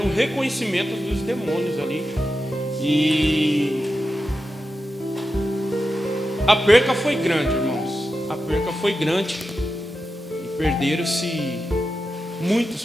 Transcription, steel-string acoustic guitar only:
0.00 1.10 G3 medium
0.00 0.75 E4 soft
0.04 2.16 C3 medium
0.04 1.47 G4 soft
0.75 2.86 E4 soft
1.11 3.20 G3 medium
1.48 2.52 A#4 medium
1.81 2.16 C5 medium
2.16 4.24 C3 medium
2.16 2.52 D#5 medium
2.52 3.58 C5 medium
2.87 3.93 E4 soft
3.21 5.33 G3 medium
3.59 4.24 G4 soft
3.94 4.25 E4 soft
4.29 6.40 C3 medium
4.29 5.70 G4 soft
5.00 7.11 E4 soft
5.34 7.46 G3 medium
5.72 6.77 A#4 medium
6.05 6.38 C5 medium
6.39 8.49 C3 medium
6.39 6.73 D#5 medium
6.73 7.45 C5 medium
7.13 8.49 E4 soft
7.45 8.53 G3 medium
7.45 7.78 D#5 medium
7.78 8.13 G5 medium
8.13 8.50 C5 medium
8.50 10.65 F3 medium
8.50 9.22 A4 medium
9.23 10.30 A4 soft
9.57 11.69 F4 medium
9.95 11.19 C5 soft
10.31 11.70 A4 soft
10.65 12.72 F3 medium
10.65 10.80 G5 medium
10.80 11.00 F5 medium
11.00 11.71 E5 medium
11.20 11.37 D5 medium
11.38 12.06 C5 medium
11.71 12.72 F4 medium
11.71 12.40 A4 medium
12.07 12.72 C5 soft
12.41 12.72 A4 soft

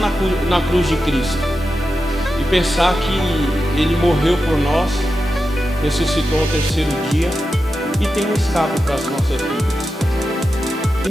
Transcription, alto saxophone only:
0.91 0.97 A4 medium
1.01 1.08 A4 medium
1.11 1.23 B4 medium
1.42 1.54 D5 medium
2.25 2.37 D5 medium
2.77 2.85 B4 medium
2.87 3.18 A4 medium
4.22 4.28 A4 medium
4.32 4.39 A4 medium
4.42 4.54 B4 medium
4.74 4.85 D5 medium
5.36 5.47 D5 medium
5.56 5.68 B4 medium
6.08 6.20 D5 medium
6.49 6.56 B4 medium
6.60 6.66 B4 medium
7.53 7.59 A4 medium
7.63 7.70 A4 medium
7.73 7.85 B4 medium
8.05 8.16 D5 medium
8.87 8.99 D5 medium
9.39 9.47 B4 medium
9.49 9.80 A4 medium
10.84 10.91 A4 medium
10.94 11.01 A4 medium

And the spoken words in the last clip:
na, na cruz de Cristo e pensar que Ele morreu por nós, ressuscitou ao terceiro dia e tem um escape para as nossas vidas e